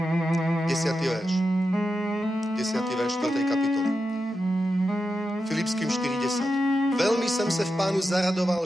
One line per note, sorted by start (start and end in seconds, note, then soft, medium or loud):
0.00 1.21 E3 medium
1.21 1.71 F#3 medium
1.72 2.23 G#3 medium
2.22 2.75 A3 medium
2.75 3.21 B3 medium
3.22 3.28 D#4 soft
3.28 3.82 C#4 medium
3.84 4.35 A3 medium
4.36 4.85 F#3 medium
4.88 5.37 G#3 medium
5.39 5.88 A3 medium
5.89 6.39 B3 medium
6.39 6.92 C#4 medium
6.92 7.47 B3 medium
7.46 8.02 E3 medium
8.02 8.57 F#3 medium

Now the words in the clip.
Desiatý verš. Desiatý verš 4. kapitoly. Filipským 4.10. Veľmi jsem se v pánu zaradoval,